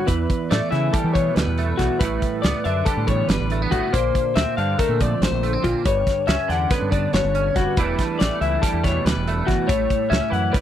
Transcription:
Already playing: B3
0.06 E2 B4, kick, closed hi-hat
0.30 kick, closed hi-hat
0.51 A2 A3 D5, snare, closed hi-hat
0.71 C#3 E3 E5, snare, closed hi-hat
0.93 G3 A4, kick, closed hi-hat
1.04 E3
1.14 B2 C#5, kick, closed hi-hat
1.35 D2 B4, snare, closed hi-hat
1.47 E2
1.58 A3, closed hi-hat
1.77 B1 E2 F#4, kick, snare, closed hi-hat
1.99 A1 A2 B4, kick, closed hi-hat
2.22 kick, closed hi-hat
2.42 C#2 B3 D5, snare, closed hi-hat
2.64 F#2 D3 E5, closed hi-hat
2.85 G3 A4, kick, closed hi-hat
2.97 A2
3.07 E2 C#5, kick, closed hi-hat
3.28 G1 B4, snare, closed hi-hat
3.40 A1
3.50 A3, closed hi-hat
3.62 B3
3.71 A1 A2 F#4, kick, closed hi-hat
3.93 A#1 A#2 C5, kick, closed hi-hat
4.15 kick, closed hi-hat
4.35 D2 C4 E5, snare, closed hi-hat
4.57 G2 D3 F5, closed hi-hat
4.79 A3 A#4, kick, closed hi-hat
4.89 A#2
5.00 F2 D5, kick, closed hi-hat
5.21 A1 C5, snare, closed hi-hat
5.31 A#1
5.43 A3, closed hi-hat
5.53 C4
5.63 A#1 A#2 F4, kick, closed hi-hat
5.85 G1 G2 C#5, kick, closed hi-hat
6.07 kick, snare, closed hi-hat
6.27 C#2 C#4 E5, snare, closed hi-hat
6.48 E2 D3 F#5, snare, closed hi-hat
6.70 B3 B4, kick, snare, closed hi-hat
6.82 G2
6.91 D3 D5, kick, closed hi-hat
7.13 F#1 C#5, snare, closed hi-hat
7.24 G1
7.35 C#4, closed hi-hat
7.56 F1 G2 F#4, kick, snare, closed hi-hat
7.77 E1 E2 E3 G3 A3 D4 B4, kick, closed hi-hat
7.98 kick, snare, closed hi-hat
8.19 A1 A3 D5, snare, closed hi-hat
8.41 C#2 E3 E5, closed hi-hat
8.62 G3 A4, kick, snare, closed hi-hat
8.73 E2
8.83 B2 C#5, kick, snare, closed hi-hat
9.05 D2 B4, snare, closed hi-hat
9.16 E1
9.27 A3, closed hi-hat
9.47 G1 E2 F#4, kick, snare, closed hi-hat
9.67 A1 A2 C#5, kick, closed hi-hat
9.90 kick, closed hi-hat
10.10 C#2 C#4 E5, snare, closed hi-hat
10.30 F#2 E3 F#5, closed hi-hat
10.52 G3 B4, kick, closed hi-hat
10.56 snare

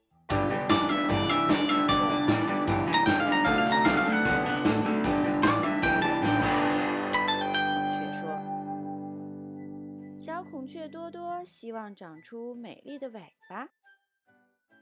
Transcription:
0.29 G2 D3 G3 B3 D4 G4 B4 D5 G5, kick, closed hi-hat
0.49 G2 D3 G3 B3 D4 G4 B4 D5 G5
0.69 F#2 G2 E3 G3 B3 D4 G4 B4 D5 G5, snare, closed hi-hat
0.88 G2 D3 G3 B3 D4 G4 B4 D5 E5 G5, muted upright bass stroke, closed hi-hat
1.08 G2 D3 E3 G3 B3 D4 G4 B4 D5 G5, kick, closed hi-hat
1.28 G2 E3 G3 B3 D4 G4 B4 D5 E5 G5
1.48 G2 D3 G3 B3 D4 G4 B4 D5 G5, snare, closed hi-hat
1.67 G2 D3 G3 B3 D4 G4 B4 D5 E5 G5, muted upright bass stroke, closed hi-hat
1.88 G2 B2 D3 G3 B3 D4 G4 B4 D5 G5, kick, closed hi-hat
2.07 G2 D3 G3 B3 D4 G4 B4 D5 G5, muted upright bass stroke
2.27 G2 A2 E3 G3 B3 D4 G4 B4 D5 G5, snare, closed hi-hat
2.47 G2 D3 G3 B3 D4 G4 B4 D5 G5, muted upright bass stroke, closed hi-hat
2.67 G2 D3 E3 G3 B3 D4 G4 B4 D5 G5, kick, closed hi-hat
2.87 G2 E3 G3 B3 D4 G4 B4 D5 G5, muted upright bass stroke
2.94 A#5
3.06 F#2 G2 D3 G3 B3 D4 G4 B4 D5 G5, snare, closed hi-hat
3.20 F5
3.26 G2 D3 G3 B3 D4 G4 B4 D5 G5, closed hi-hat
3.32 A#5
3.45 D2 D3 F#3 A3 C4 D4 A4 D5 F5 F#5, kick, closed hi-hat
3.58 F5
3.66 D3 A3 C4 D4 A4 D5 F#5, muted upright bass stroke
3.72 A#5
3.85 C2 D3 F#3 B3 C4 D4 A4 D5 E5 F5, snare, closed hi-hat
3.97 F5
4.05 D3 A3 C4 D4 A4 D5 F#5, closed hi-hat
4.12 F#5
4.25 B1 D3 F#3 B3 C4 D4 A4 D5 F#5, kick, closed hi-hat
4.45 D3 B3 C4 D4 A4 D5 F#5, muted upright bass stroke
4.63 A1 D3 F#3 A3 C4 D4 A4 D5 F#5, snare, closed hi-hat
4.67 A4
4.84 D3 A3 C4 D4 A4 D5 F#5, muted upright bass stroke, closed hi-hat
5.04 G1 G2 D3 G3 B3 D4 G4 B4 D5 G5, kick, closed hi-hat
5.23 G2 D3 G3 B3 D4 G4 B4 D5 G5, muted upright bass stroke
5.42 A1 G2 E3 B3 G4 B4 D5 F#5, snare, closed hi-hat
5.62 G2 D3 G3 B3 D4 G4 B4 D5 E5, muted upright bass stroke, closed hi-hat
5.82 B1 G2 D3 E3 G3 B3 D4 G4 B4 D5 G5, kick, closed hi-hat
6.02 G2 E3 G3 B3 D4 G4 B4 D5 G5 A5, muted upright bass stroke
6.22 A1 G2 D3 G3 B3 D4 G4 B4 D5 G5, snare
6.39 G1 G2 D3 G3 B3 B4 D5, kick, crash
6.44 G3 B3 D4 G4 G5
6.49 D4 G4
7.14 B5
7.28 A5
7.41 G5
7.54 G5

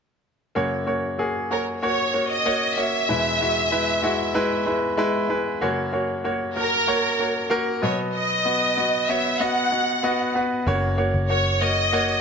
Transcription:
0.55 F#2 C#3 A#3 F#4 C#5
0.86 A#3 F#4 C#5
1.18 A#3 F#4 G#4
1.51 A#3 F#4 A#4 C#5
1.82 A#3 F#4 C#5
2.14 A#3 F#4 C#5
2.30 D#5
2.45 A#3 F#4 C#5
2.77 A#3 F#4 C#5 E5
3.08 E2 B2 G#3 E4 B4
3.40 G#3 E4 F#4
3.71 G#3 E4 B4
4.02 G#3 E4 F#4
4.34 G#3 E4 B4
4.66 G#3 E4 B4
4.97 G#3 E4 B4
5.29 G#3 E4 B4
5.61 F#2 C#3 A#3 F#4 C#5
5.92 A#3 F#4 C#5
6.24 A#3 F#4 C#5
6.56 A#3 F#4 A#4
6.87 A#3 F#4 C#5
7.19 A#3 F#4 C#5
7.50 A#3 F#4 A#4
7.82 B2 F#3 B3 F#4 C#5 D#5
8.15 D#5
8.45 B3 F#4 D#5
8.77 B3 F#4 D#5
9.08 B3 F#4 C#5 E5
9.40 B3 F#4 D#5 F#5
9.71 B3 F#4 D#5
10.03 B3 F#4 D#5
10.35 B3 F#4 B4
10.66 F#1 C#3 A#3 F#4 C#5
10.97 A#3 F#4 C#5
11.14 F#1
11.29 A#3 F#4 C#5
11.60 A#3 F#4 C#5 D#5
11.92 A#3 F#4 C#5

